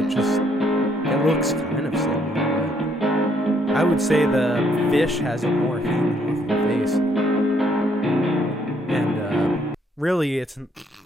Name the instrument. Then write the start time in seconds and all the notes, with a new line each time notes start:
clean electric guitar
Already playing: G#3 C4
0.16 G#3 C4 D#4
0.39 G#3 C4
0.60 G#3 C4 D#4
0.83 G#3 C4
1.05 D#3 A#3 C#4
1.27 D#3 A#3 C#4
1.49 D#3 A#3
1.71 D#3 A#3
1.93 D#3 A#3 C#4
2.15 D#3 A#3
2.36 D#3 A#3 C#4
2.58 D#3 A#3
2.80 D#3 A#3
3.01 G#3 C4 D#4
3.24 G#3 C4
3.46 G#3 C4
3.67 G#3 C4 D#4
3.90 G#3 C4
4.10 G#3 C4 D#4
4.33 G#3 C4
4.55 A#2 D3 F3
4.76 A#2 D3 F3
4.99 A#2 D3
5.20 A#2 D3
5.42 A#2 D3 F3
5.64 A#2 D3
5.85 A#2 D3 F3
6.07 A#2 D3
6.28 A#2 D3
6.49 G#3 C4 D#4
6.72 G#3 C4
6.93 G#3 C4
7.16 G#3 C4 D#4
7.36 G#3 C4
7.59 G#3 C4 D#4
7.80 G#3 C4
8.03 A#2 D3 F3
8.23 A#2 D3 F3
8.45 A#2 D3
8.68 A#2 D3
8.89 A#2 D3 F3
9.09 A#2 D3
9.31 A#2 D3 F3
9.54 A#2 D3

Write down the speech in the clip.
It just it looks kind of similar, but I would say the fish has a more human looking face. And uh really it's